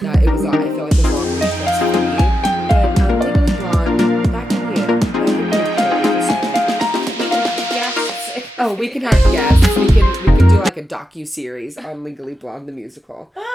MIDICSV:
0, 0, Header, 1, 11, 480
1, 0, Start_track
1, 0, Tempo, 512821
1, 856, Time_signature, 4, 2, 24, 8
1, 10007, End_track
2, 0, Start_track
2, 0, Title_t, "Grand piano"
2, 0, Program_c, 0, 0
2, 1318, Note_on_c, 0, 75, 89
2, 1374, Note_off_c, 0, 75, 0
2, 1558, Note_on_c, 0, 77, 99
2, 2040, Note_on_c, 0, 80, 100
2, 2062, Note_off_c, 0, 77, 0
2, 2270, Note_off_c, 0, 80, 0
2, 2280, Note_on_c, 0, 79, 99
2, 2520, Note_on_c, 0, 77, 111
2, 2535, Note_off_c, 0, 79, 0
2, 2974, Note_off_c, 0, 77, 0
2, 3001, Note_on_c, 0, 74, 83
2, 3931, Note_off_c, 0, 74, 0
2, 5164, Note_on_c, 0, 75, 86
2, 5404, Note_on_c, 0, 77, 99
2, 5417, Note_off_c, 0, 75, 0
2, 5882, Note_on_c, 0, 80, 96
2, 5904, Note_off_c, 0, 77, 0
2, 6121, Note_on_c, 0, 77, 98
2, 6136, Note_off_c, 0, 80, 0
2, 6361, Note_on_c, 0, 82, 112
2, 6376, Note_off_c, 0, 77, 0
2, 6814, Note_off_c, 0, 82, 0
2, 6842, Note_on_c, 0, 77, 94
2, 7771, Note_off_c, 0, 77, 0
2, 10007, End_track
3, 0, Start_track
3, 0, Title_t, "Analog synth lead"
3, 0, Program_c, 1, 81
3, 8536, Note_on_c, 1, 72, 108
3, 8693, Note_off_c, 1, 72, 0
3, 8774, Note_on_c, 1, 70, 86
3, 8933, Note_off_c, 1, 70, 0
3, 9015, Note_on_c, 1, 68, 82
3, 9094, Note_off_c, 1, 68, 0
3, 9374, Note_on_c, 1, 72, 81
3, 9453, Note_off_c, 1, 72, 0
3, 9733, Note_on_c, 1, 70, 86
3, 9892, Note_off_c, 1, 70, 0
3, 9974, Note_on_c, 1, 68, 84
3, 10007, Note_off_c, 1, 68, 0
3, 10007, End_track
4, 0, Start_track
4, 0, Title_t, "Supersaw synth"
4, 0, Program_c, 2, 81
4, 852, Note_on_c, 2, 41, 81
4, 852, Note_on_c, 2, 53, 78
4, 852, Note_on_c, 2, 63, 75
4, 852, Note_on_c, 2, 68, 73
4, 852, Note_on_c, 2, 79, 93
4, 2754, Note_off_c, 2, 41, 0
4, 2754, Note_off_c, 2, 63, 0
4, 2754, Note_off_c, 2, 79, 0
4, 2755, Note_off_c, 2, 68, 0
4, 2771, Note_on_c, 2, 62, 74
4, 2771, Note_on_c, 2, 70, 78
4, 2771, Note_on_c, 2, 77, 90
4, 2772, Note_on_c, 2, 46, 83
4, 4657, Note_off_c, 2, 53, 0
4, 4674, Note_off_c, 2, 46, 0
4, 4674, Note_off_c, 2, 62, 0
4, 4674, Note_off_c, 2, 70, 0
4, 4674, Note_off_c, 2, 77, 0
4, 4692, Note_on_c, 2, 53, 80
4, 4692, Note_on_c, 2, 79, 92
4, 4693, Note_on_c, 2, 41, 84
4, 4693, Note_on_c, 2, 63, 79
4, 4693, Note_on_c, 2, 68, 79
4, 6595, Note_off_c, 2, 41, 0
4, 6595, Note_off_c, 2, 53, 0
4, 6595, Note_off_c, 2, 63, 0
4, 6595, Note_off_c, 2, 68, 0
4, 6595, Note_off_c, 2, 79, 0
4, 6613, Note_on_c, 2, 51, 73
4, 6613, Note_on_c, 2, 65, 73
4, 6614, Note_on_c, 2, 39, 81
4, 6614, Note_on_c, 2, 58, 77
4, 6614, Note_on_c, 2, 70, 88
4, 7564, Note_off_c, 2, 51, 0
4, 7565, Note_off_c, 2, 39, 0
4, 7565, Note_off_c, 2, 58, 0
4, 7565, Note_off_c, 2, 65, 0
4, 7565, Note_off_c, 2, 70, 0
4, 10007, End_track
5, 0, Start_track
5, 0, Title_t, "Synth pluck"
5, 0, Program_c, 3, 84
5, 252, Note_on_c, 3, 62, 86
5, 254, Note_on_c, 3, 63, 77
5, 256, Note_on_c, 3, 67, 77
5, 257, Note_on_c, 3, 70, 97
5, 400, Note_off_c, 3, 62, 0
5, 401, Note_off_c, 3, 63, 0
5, 402, Note_off_c, 3, 67, 0
5, 403, Note_off_c, 3, 70, 0
5, 493, Note_on_c, 3, 62, 96
5, 494, Note_on_c, 3, 63, 90
5, 496, Note_on_c, 3, 67, 84
5, 498, Note_on_c, 3, 70, 103
5, 854, Note_off_c, 3, 62, 0
5, 855, Note_off_c, 3, 63, 0
5, 856, Note_off_c, 3, 67, 0
5, 857, Note_off_c, 3, 70, 0
5, 973, Note_on_c, 3, 60, 101
5, 974, Note_on_c, 3, 63, 96
5, 975, Note_on_c, 3, 65, 94
5, 977, Note_on_c, 3, 68, 108
5, 1414, Note_off_c, 3, 60, 0
5, 1415, Note_off_c, 3, 63, 0
5, 1415, Note_off_c, 3, 65, 0
5, 1416, Note_off_c, 3, 68, 0
5, 1693, Note_on_c, 3, 60, 79
5, 1695, Note_on_c, 3, 63, 70
5, 1696, Note_on_c, 3, 65, 72
5, 1698, Note_on_c, 3, 68, 83
5, 1768, Note_off_c, 3, 60, 0
5, 1768, Note_off_c, 3, 63, 0
5, 1769, Note_off_c, 3, 65, 0
5, 1770, Note_off_c, 3, 68, 0
5, 1813, Note_on_c, 3, 60, 82
5, 1814, Note_on_c, 3, 63, 72
5, 1817, Note_on_c, 3, 65, 75
5, 1818, Note_on_c, 3, 68, 86
5, 2328, Note_off_c, 3, 60, 0
5, 2328, Note_off_c, 3, 63, 0
5, 2330, Note_off_c, 3, 65, 0
5, 2330, Note_off_c, 3, 68, 0
5, 2654, Note_on_c, 3, 60, 71
5, 2655, Note_on_c, 3, 63, 66
5, 2657, Note_on_c, 3, 65, 68
5, 2659, Note_on_c, 3, 67, 81
5, 2775, Note_off_c, 3, 60, 0
5, 2775, Note_off_c, 3, 63, 0
5, 2776, Note_off_c, 3, 65, 0
5, 2777, Note_off_c, 3, 67, 0
5, 2893, Note_on_c, 3, 58, 86
5, 2895, Note_on_c, 3, 62, 77
5, 2896, Note_on_c, 3, 65, 81
5, 2898, Note_on_c, 3, 70, 99
5, 3334, Note_off_c, 3, 58, 0
5, 3335, Note_off_c, 3, 62, 0
5, 3336, Note_off_c, 3, 65, 0
5, 3337, Note_off_c, 3, 70, 0
5, 3612, Note_on_c, 3, 58, 93
5, 3613, Note_on_c, 3, 62, 85
5, 3615, Note_on_c, 3, 65, 87
5, 3616, Note_on_c, 3, 70, 104
5, 3687, Note_off_c, 3, 58, 0
5, 3688, Note_off_c, 3, 62, 0
5, 3689, Note_off_c, 3, 65, 0
5, 3689, Note_off_c, 3, 70, 0
5, 3733, Note_on_c, 3, 58, 96
5, 3735, Note_on_c, 3, 62, 88
5, 3737, Note_on_c, 3, 65, 90
5, 3739, Note_on_c, 3, 70, 106
5, 4248, Note_off_c, 3, 58, 0
5, 4249, Note_off_c, 3, 62, 0
5, 4250, Note_off_c, 3, 65, 0
5, 4251, Note_off_c, 3, 70, 0
5, 4573, Note_on_c, 3, 58, 91
5, 4574, Note_on_c, 3, 62, 83
5, 4576, Note_on_c, 3, 65, 78
5, 4577, Note_on_c, 3, 70, 96
5, 4694, Note_off_c, 3, 58, 0
5, 4695, Note_off_c, 3, 62, 0
5, 4696, Note_off_c, 3, 65, 0
5, 4696, Note_off_c, 3, 70, 0
5, 4813, Note_on_c, 3, 60, 106
5, 4815, Note_on_c, 3, 63, 98
5, 4816, Note_on_c, 3, 65, 100
5, 4817, Note_on_c, 3, 68, 116
5, 5255, Note_off_c, 3, 60, 0
5, 5256, Note_off_c, 3, 63, 0
5, 5256, Note_off_c, 3, 65, 0
5, 5257, Note_off_c, 3, 68, 0
5, 5534, Note_on_c, 3, 60, 82
5, 5536, Note_on_c, 3, 63, 75
5, 5536, Note_on_c, 3, 65, 76
5, 5538, Note_on_c, 3, 68, 88
5, 5608, Note_off_c, 3, 60, 0
5, 5609, Note_off_c, 3, 63, 0
5, 5609, Note_off_c, 3, 65, 0
5, 5610, Note_off_c, 3, 68, 0
5, 5651, Note_on_c, 3, 60, 83
5, 5653, Note_on_c, 3, 63, 75
5, 5655, Note_on_c, 3, 65, 77
5, 5657, Note_on_c, 3, 68, 91
5, 6167, Note_off_c, 3, 60, 0
5, 6168, Note_off_c, 3, 63, 0
5, 6169, Note_off_c, 3, 65, 0
5, 6170, Note_off_c, 3, 68, 0
5, 6492, Note_on_c, 3, 60, 76
5, 6494, Note_on_c, 3, 63, 69
5, 6496, Note_on_c, 3, 65, 70
5, 6497, Note_on_c, 3, 67, 86
5, 6614, Note_off_c, 3, 60, 0
5, 6615, Note_off_c, 3, 63, 0
5, 6616, Note_off_c, 3, 65, 0
5, 6616, Note_off_c, 3, 67, 0
5, 6734, Note_on_c, 3, 58, 87
5, 6735, Note_on_c, 3, 63, 78
5, 6736, Note_on_c, 3, 65, 84
5, 6739, Note_on_c, 3, 70, 101
5, 7175, Note_off_c, 3, 58, 0
5, 7176, Note_off_c, 3, 63, 0
5, 7176, Note_off_c, 3, 65, 0
5, 7177, Note_off_c, 3, 70, 0
5, 7453, Note_on_c, 3, 58, 98
5, 7454, Note_on_c, 3, 63, 91
5, 7456, Note_on_c, 3, 65, 92
5, 7458, Note_on_c, 3, 70, 109
5, 7528, Note_off_c, 3, 58, 0
5, 7528, Note_off_c, 3, 63, 0
5, 7529, Note_off_c, 3, 65, 0
5, 7530, Note_off_c, 3, 70, 0
5, 8655, Note_on_c, 3, 56, 75
5, 8655, Note_on_c, 3, 60, 70
5, 8657, Note_on_c, 3, 63, 69
5, 8657, Note_on_c, 3, 65, 70
5, 8658, Note_on_c, 3, 68, 86
5, 8949, Note_off_c, 3, 56, 0
5, 8949, Note_off_c, 3, 60, 0
5, 8950, Note_off_c, 3, 63, 0
5, 8950, Note_off_c, 3, 65, 0
5, 8950, Note_off_c, 3, 68, 0
5, 9135, Note_on_c, 3, 56, 82
5, 9136, Note_on_c, 3, 60, 71
5, 9138, Note_on_c, 3, 63, 71
5, 9140, Note_on_c, 3, 65, 75
5, 9140, Note_on_c, 3, 68, 87
5, 9429, Note_off_c, 3, 56, 0
5, 9429, Note_off_c, 3, 60, 0
5, 9430, Note_off_c, 3, 63, 0
5, 9431, Note_off_c, 3, 65, 0
5, 9431, Note_off_c, 3, 68, 0
5, 9614, Note_on_c, 3, 56, 76
5, 9615, Note_on_c, 3, 60, 70
5, 9616, Note_on_c, 3, 63, 70
5, 9617, Note_on_c, 3, 65, 72
5, 9619, Note_on_c, 3, 70, 83
5, 9908, Note_off_c, 3, 56, 0
5, 9909, Note_off_c, 3, 60, 0
5, 9909, Note_off_c, 3, 63, 0
5, 9910, Note_off_c, 3, 65, 0
5, 9911, Note_off_c, 3, 70, 0
5, 10007, End_track
6, 0, Start_track
6, 0, Title_t, "Synth arpeggio sound"
6, 0, Program_c, 4, 84
6, 15, Note_on_c, 4, 55, 76
6, 116, Note_off_c, 4, 55, 0
6, 135, Note_on_c, 4, 51, 77
6, 236, Note_off_c, 4, 51, 0
6, 375, Note_on_c, 4, 55, 84
6, 476, Note_off_c, 4, 55, 0
6, 495, Note_on_c, 4, 51, 67
6, 596, Note_off_c, 4, 51, 0
6, 615, Note_on_c, 4, 63, 82
6, 716, Note_off_c, 4, 63, 0
6, 10007, End_track
7, 0, Start_track
7, 0, Title_t, "FM bass"
7, 0, Program_c, 5, 39
7, 8536, Note_on_c, 5, 29, 112
7, 8681, Note_off_c, 5, 29, 0
7, 8896, Note_on_c, 5, 41, 107
7, 9041, Note_off_c, 5, 41, 0
7, 9255, Note_on_c, 5, 29, 104
7, 9400, Note_off_c, 5, 29, 0
7, 9616, Note_on_c, 5, 29, 101
7, 9688, Note_off_c, 5, 29, 0
7, 9735, Note_on_c, 5, 41, 104
7, 9881, Note_off_c, 5, 41, 0
7, 10007, End_track
8, 0, Start_track
8, 0, Title_t, "Downlifter"
8, 0, Program_c, 6, 103
8, 854, Note_on_c, 6, 60, 78
8, 4695, Note_off_c, 6, 60, 0
8, 8535, Note_on_c, 6, 60, 94
8, 10007, Note_off_c, 6, 60, 0
8, 10007, End_track
9, 0, Start_track
9, 0, Title_t, "Riser"
9, 0, Program_c, 7, 103
9, 854, Note_on_c, 7, 60, 80
9, 7575, Note_off_c, 7, 60, 0
9, 10007, End_track
10, 0, Start_track
10, 0, Title_t, "Swell"
10, 0, Program_c, 8, 103
10, 0, Note_on_c, 8, 60, 79
10, 855, Note_off_c, 8, 60, 0
10, 10007, End_track
11, 0, Start_track
11, 0, Title_t, "Drums"
11, 133, Note_on_c, 9, 36, 97
11, 227, Note_off_c, 9, 36, 0
11, 854, Note_on_c, 9, 36, 102
11, 854, Note_on_c, 9, 38, 51
11, 854, Note_on_c, 9, 42, 99
11, 854, Note_on_c, 9, 49, 92
11, 947, Note_off_c, 9, 38, 0
11, 947, Note_off_c, 9, 49, 0
11, 948, Note_off_c, 9, 36, 0
11, 948, Note_off_c, 9, 42, 0
11, 1094, Note_on_c, 9, 42, 76
11, 1187, Note_off_c, 9, 42, 0
11, 1332, Note_on_c, 9, 42, 99
11, 1333, Note_on_c, 9, 38, 59
11, 1426, Note_off_c, 9, 42, 0
11, 1427, Note_off_c, 9, 38, 0
11, 1453, Note_on_c, 9, 42, 57
11, 1546, Note_off_c, 9, 42, 0
11, 1572, Note_on_c, 9, 42, 85
11, 1666, Note_off_c, 9, 42, 0
11, 1813, Note_on_c, 9, 38, 59
11, 1813, Note_on_c, 9, 42, 81
11, 1907, Note_off_c, 9, 38, 0
11, 1907, Note_off_c, 9, 42, 0
11, 2053, Note_on_c, 9, 36, 99
11, 2053, Note_on_c, 9, 42, 74
11, 2146, Note_off_c, 9, 42, 0
11, 2147, Note_off_c, 9, 36, 0
11, 2293, Note_on_c, 9, 38, 68
11, 2294, Note_on_c, 9, 42, 103
11, 2387, Note_off_c, 9, 38, 0
11, 2387, Note_off_c, 9, 42, 0
11, 2533, Note_on_c, 9, 36, 95
11, 2533, Note_on_c, 9, 42, 68
11, 2626, Note_off_c, 9, 36, 0
11, 2627, Note_off_c, 9, 42, 0
11, 2774, Note_on_c, 9, 38, 68
11, 2774, Note_on_c, 9, 42, 99
11, 2775, Note_on_c, 9, 36, 101
11, 2867, Note_off_c, 9, 38, 0
11, 2868, Note_off_c, 9, 36, 0
11, 2868, Note_off_c, 9, 42, 0
11, 3014, Note_on_c, 9, 42, 75
11, 3108, Note_off_c, 9, 42, 0
11, 3135, Note_on_c, 9, 36, 100
11, 3229, Note_off_c, 9, 36, 0
11, 3253, Note_on_c, 9, 38, 80
11, 3253, Note_on_c, 9, 42, 93
11, 3346, Note_off_c, 9, 42, 0
11, 3347, Note_off_c, 9, 38, 0
11, 3373, Note_on_c, 9, 42, 57
11, 3466, Note_off_c, 9, 42, 0
11, 3492, Note_on_c, 9, 42, 86
11, 3494, Note_on_c, 9, 36, 92
11, 3586, Note_off_c, 9, 42, 0
11, 3588, Note_off_c, 9, 36, 0
11, 3734, Note_on_c, 9, 38, 76
11, 3734, Note_on_c, 9, 42, 84
11, 3828, Note_off_c, 9, 38, 0
11, 3828, Note_off_c, 9, 42, 0
11, 3973, Note_on_c, 9, 42, 74
11, 3974, Note_on_c, 9, 36, 105
11, 4066, Note_off_c, 9, 42, 0
11, 4067, Note_off_c, 9, 36, 0
11, 4215, Note_on_c, 9, 38, 84
11, 4215, Note_on_c, 9, 42, 105
11, 4308, Note_off_c, 9, 38, 0
11, 4309, Note_off_c, 9, 42, 0
11, 4455, Note_on_c, 9, 38, 88
11, 4456, Note_on_c, 9, 42, 70
11, 4549, Note_off_c, 9, 38, 0
11, 4549, Note_off_c, 9, 42, 0
11, 4694, Note_on_c, 9, 38, 84
11, 4695, Note_on_c, 9, 36, 108
11, 4695, Note_on_c, 9, 42, 103
11, 4788, Note_off_c, 9, 38, 0
11, 4788, Note_off_c, 9, 42, 0
11, 4789, Note_off_c, 9, 36, 0
11, 4934, Note_on_c, 9, 38, 96
11, 4934, Note_on_c, 9, 42, 82
11, 5028, Note_off_c, 9, 38, 0
11, 5028, Note_off_c, 9, 42, 0
11, 5174, Note_on_c, 9, 38, 101
11, 5174, Note_on_c, 9, 42, 99
11, 5268, Note_off_c, 9, 38, 0
11, 5268, Note_off_c, 9, 42, 0
11, 5294, Note_on_c, 9, 42, 60
11, 5388, Note_off_c, 9, 42, 0
11, 5413, Note_on_c, 9, 42, 89
11, 5414, Note_on_c, 9, 38, 96
11, 5506, Note_off_c, 9, 42, 0
11, 5508, Note_off_c, 9, 38, 0
11, 5654, Note_on_c, 9, 38, 103
11, 5654, Note_on_c, 9, 42, 87
11, 5748, Note_off_c, 9, 38, 0
11, 5748, Note_off_c, 9, 42, 0
11, 5894, Note_on_c, 9, 36, 107
11, 5894, Note_on_c, 9, 42, 74
11, 5895, Note_on_c, 9, 38, 103
11, 5988, Note_off_c, 9, 36, 0
11, 5988, Note_off_c, 9, 42, 0
11, 5989, Note_off_c, 9, 38, 0
11, 6015, Note_on_c, 9, 38, 105
11, 6109, Note_off_c, 9, 38, 0
11, 6136, Note_on_c, 9, 38, 105
11, 6136, Note_on_c, 9, 42, 106
11, 6229, Note_off_c, 9, 38, 0
11, 6230, Note_off_c, 9, 42, 0
11, 6255, Note_on_c, 9, 38, 104
11, 6349, Note_off_c, 9, 38, 0
11, 6373, Note_on_c, 9, 36, 96
11, 6375, Note_on_c, 9, 38, 107
11, 6375, Note_on_c, 9, 46, 70
11, 6467, Note_off_c, 9, 36, 0
11, 6468, Note_off_c, 9, 38, 0
11, 6469, Note_off_c, 9, 46, 0
11, 6495, Note_on_c, 9, 38, 111
11, 6588, Note_off_c, 9, 38, 0
11, 6615, Note_on_c, 9, 38, 106
11, 6615, Note_on_c, 9, 42, 109
11, 6616, Note_on_c, 9, 36, 108
11, 6708, Note_off_c, 9, 38, 0
11, 6709, Note_off_c, 9, 36, 0
11, 6709, Note_off_c, 9, 42, 0
11, 6735, Note_on_c, 9, 38, 109
11, 6828, Note_off_c, 9, 38, 0
11, 6854, Note_on_c, 9, 38, 110
11, 6854, Note_on_c, 9, 42, 84
11, 6947, Note_off_c, 9, 38, 0
11, 6948, Note_off_c, 9, 42, 0
11, 6974, Note_on_c, 9, 38, 112
11, 6976, Note_on_c, 9, 36, 100
11, 7067, Note_off_c, 9, 38, 0
11, 7069, Note_off_c, 9, 36, 0
11, 7093, Note_on_c, 9, 42, 99
11, 7094, Note_on_c, 9, 38, 118
11, 7187, Note_off_c, 9, 38, 0
11, 7187, Note_off_c, 9, 42, 0
11, 7214, Note_on_c, 9, 38, 117
11, 7214, Note_on_c, 9, 42, 59
11, 7307, Note_off_c, 9, 42, 0
11, 7308, Note_off_c, 9, 38, 0
11, 7332, Note_on_c, 9, 42, 95
11, 7426, Note_off_c, 9, 42, 0
11, 7454, Note_on_c, 9, 42, 63
11, 7548, Note_off_c, 9, 42, 0
11, 7573, Note_on_c, 9, 38, 92
11, 7574, Note_on_c, 9, 36, 111
11, 7667, Note_off_c, 9, 38, 0
11, 7668, Note_off_c, 9, 36, 0
11, 8536, Note_on_c, 9, 36, 109
11, 8536, Note_on_c, 9, 42, 108
11, 8536, Note_on_c, 9, 49, 105
11, 8629, Note_off_c, 9, 49, 0
11, 8630, Note_off_c, 9, 36, 0
11, 8630, Note_off_c, 9, 42, 0
11, 8776, Note_on_c, 9, 42, 80
11, 8870, Note_off_c, 9, 42, 0
11, 8896, Note_on_c, 9, 36, 108
11, 8990, Note_off_c, 9, 36, 0
11, 9007, Note_on_c, 9, 38, 103
11, 9013, Note_on_c, 9, 39, 127
11, 9014, Note_on_c, 9, 42, 104
11, 9101, Note_off_c, 9, 38, 0
11, 9107, Note_off_c, 9, 39, 0
11, 9107, Note_off_c, 9, 42, 0
11, 9253, Note_on_c, 9, 42, 92
11, 9255, Note_on_c, 9, 36, 101
11, 9346, Note_off_c, 9, 42, 0
11, 9348, Note_off_c, 9, 36, 0
11, 9495, Note_on_c, 9, 42, 91
11, 9588, Note_off_c, 9, 42, 0
11, 9733, Note_on_c, 9, 42, 79
11, 9827, Note_off_c, 9, 42, 0
11, 9855, Note_on_c, 9, 42, 53
11, 9949, Note_off_c, 9, 42, 0
11, 9969, Note_on_c, 9, 38, 89
11, 9974, Note_on_c, 9, 42, 113
11, 9975, Note_on_c, 9, 39, 118
11, 10007, Note_off_c, 9, 38, 0
11, 10007, Note_off_c, 9, 39, 0
11, 10007, Note_off_c, 9, 42, 0
11, 10007, End_track
0, 0, End_of_file